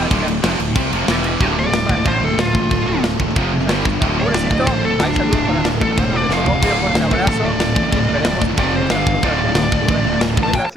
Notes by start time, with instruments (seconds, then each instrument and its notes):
Already playing: distorted electric guitar B2 E3
0.10 fingered electric bass D1, distorted electric guitar D2 A2 D3, kick, crash
0.27 fingered electric bass D1, distorted electric guitar D2 A2, crash
0.42 fingered electric bass F1, distorted electric guitar F2 C3 F3, snare, crash
0.59 fingered electric bass D1, distorted electric guitar D2 A2, crash
0.75 fingered electric bass C2, distorted electric guitar C3 G3 C4, kick, crash
0.91 fingered electric bass F1, distorted electric guitar F2 C3 F3, crash
1.07 fingered electric bass E1, distorted electric guitar E2 B2 E3, snare, crash
1.24 crash
1.39 fingered electric bass D1, distorted electric guitar D2 A2 D3 A3, kick, china
1.44 distorted electric guitar F4
1.57 distorted electric guitar D2 A2, lead electric guitar D5
1.64 distorted electric guitar D2 A2
1.72 fingered electric bass D1, distorted electric guitar D2 A2, snare, china
1.88 fingered electric bass D1, distorted electric guitar D2 A2, kick
1.97 distorted electric guitar D2 A2
2.04 fingered electric bass A1, distorted electric guitar D2 A2 D3 A3 F4, lead electric guitar C5, kick, china
2.21 fingered electric bass D1, distorted electric guitar D2 A2, lead electric guitar A4
2.31 distorted electric guitar D2 A2
2.38 fingered electric bass D1, distorted electric guitar D2 A2, lead electric guitar F4, snare, china
2.55 fingered electric bass A1, distorted electric guitar D2 A2, kick
2.63 distorted electric guitar D2 A2
2.71 fingered electric bass D1, distorted electric guitar D2 A2 D3 A3 F4, kick, china
2.87 fingered electric bass D1, distorted electric guitar D2 A2
2.95 distorted electric guitar D2 A2
3.04 fingered electric bass D1, distorted electric guitar D2 A2, snare, china
3.20 fingered electric bass E1, distorted electric guitar D2 A2, kick
3.28 distorted electric guitar D2 A2
3.36 fingered electric bass F1, distorted electric guitar F2 C3 F3, kick, china
3.54 distorted electric guitar F2 C3
3.61 distorted electric guitar F2 C3
3.69 fingered electric bass G1, distorted electric guitar G2 D3 G3, snare, china
3.85 distorted electric guitar G2 D3, kick
3.93 distorted electric guitar G2 D3
4.02 fingered electric bass D1, distorted electric guitar D2 A2 D3 A3 F4, kick, china
4.18 distorted electric guitar D2 A2, lead electric guitar D5
4.26 distorted electric guitar D2 A2
4.34 fingered electric bass D1, distorted electric guitar D2 A2, snare, china
4.50 fingered electric bass D1, distorted electric guitar D2 A2, kick
4.59 distorted electric guitar D2 A2
4.66 fingered electric bass A1, distorted electric guitar D2 A2 D3 A3 F4, lead electric guitar C5, kick, china
4.83 fingered electric bass D1, distorted electric guitar D2 A2, lead electric guitar A4
4.91 distorted electric guitar D2 A2
4.99 fingered electric bass D1, distorted electric guitar D2 A2, lead electric guitar D4, snare, china
5.16 fingered electric bass A1, distorted electric guitar D2 A2, kick
5.23 distorted electric guitar D2 A2
5.32 fingered electric bass D1, distorted electric guitar D2 A2 D3 A3 F4, kick, china
5.47 fingered electric bass D1, distorted electric guitar D2 A2
5.56 distorted electric guitar D2 A2
5.64 fingered electric bass D1, distorted electric guitar D2 A2, snare, china
5.80 fingered electric bass A1, distorted electric guitar D2 A2, lead electric guitar A4, kick
5.87 distorted electric guitar D2 A2
5.96 fingered electric bass E1, distorted electric guitar D2 A2 D3 A3, lead electric guitar C5, kick, china
6.00 distorted electric guitar F4
6.13 distorted electric guitar D2 A2, lead electric guitar D5
6.21 distorted electric guitar D2 A2
6.29 fingered electric bass F1, distorted electric guitar F2 C3 F3, lead electric guitar F5, snare
6.45 distorted electric guitar F2 C3, floor tom
6.53 distorted electric guitar F2 C3
6.61 fingered electric bass D1, distorted electric guitar D2 A2 D3 A3, kick, crash, china, splash
6.66 distorted electric guitar F4
6.78 distorted electric guitar D2 A2
6.86 distorted electric guitar D2 A2
6.94 fingered electric bass D1, distorted electric guitar D2 A2, lead electric guitar C5, snare, china
7.11 fingered electric bass D1, distorted electric guitar D2 A2, lead electric guitar A4, kick
7.19 distorted electric guitar D2 A2
7.27 fingered electric bass A1, distorted electric guitar D2 A2 D3 A3 F4, lead electric guitar A4, kick, china
7.43 fingered electric bass D1, distorted electric guitar D2 A2, lead electric guitar D5
7.52 distorted electric guitar D2 A2
7.59 fingered electric bass D1, distorted electric guitar D2 A2, snare, china
7.75 fingered electric bass A1, distorted electric guitar D2 A2, kick
7.83 distorted electric guitar D2 A2
7.92 fingered electric bass D1, distorted electric guitar D2 A2 D3 A3 F4, kick, china
8.08 fingered electric bass D1, distorted electric guitar D2 A2
8.16 distorted electric guitar D2 A2
8.24 fingered electric bass D1, distorted electric guitar D2 A2, snare, china
8.40 fingered electric bass E1, distorted electric guitar D2 A2, kick
8.49 distorted electric guitar D2 A2
8.57 fingered electric bass F1, distorted electric guitar F2 C3 F3, lead electric guitar D5, kick, china
8.73 distorted electric guitar F2 C3, lead electric guitar C5
8.82 distorted electric guitar F2 C3
8.90 fingered electric bass G1, distorted electric guitar G2 D3 G3, lead electric guitar F5, snare, china
9.07 distorted electric guitar G2 D3, kick
9.16 distorted electric guitar G2 D3
9.23 fingered electric bass D1, distorted electric guitar D2 A2 D3 A3 F4, lead electric guitar D5, kick, china
9.40 distorted electric guitar D2 A2
9.49 distorted electric guitar D2 A2
9.55 fingered electric bass D1, distorted electric guitar D2 A2, snare, china
9.72 fingered electric bass D1, distorted electric guitar D2 A2, kick
9.81 distorted electric guitar D2 A2
9.88 fingered electric bass A1, distorted electric guitar D2 A2 D3 A3 F4, kick, china
10.05 fingered electric bass D1, distorted electric guitar D2 A2
10.13 distorted electric guitar D2 A2
10.21 fingered electric bass D1, distorted electric guitar D2 A2, snare, china
10.37 fingered electric bass A1, distorted electric guitar D2 A2, kick
10.43 distorted electric guitar D2 A2, lead electric guitar A5
10.53 lead electric guitar G5, kick, crash
10.66 lead electric guitar A5